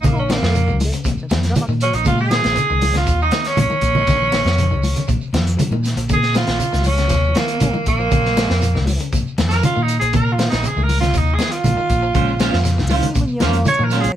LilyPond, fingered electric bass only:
\new Staff \with { instrumentName = "Fingered electric bass" } { \clef bass \time 4/4 \key bes \minor \tempo 4 = 119 bes,,8. f,8 des,8 r16 bes,,16 r16 f,8 r16 bes,8 bes,,16 | bes,8. bes,,16 r16 des,8. ees,8 r8 bes,,16 r16 bes,,8 | bes,,8. f,8 des,8 r16 bes,,16 r16 f,8 r16 bes,8 bes,,16 | bes,8. bes,,16 r16 des,8. ees,8 r8 bes,,16 r16 bes,,8 |
bes,,8. f,8 des,8 r16 bes,,16 r16 f,8 r16 bes,8 bes,,16 | bes,8. bes,,16 r16 des,8. ees,8 r8 bes,,16 r16 bes,,8 | bes,,8. f,8 des,8 r16 bes,,16 r16 f,8 r16 bes,8 bes,,16 | }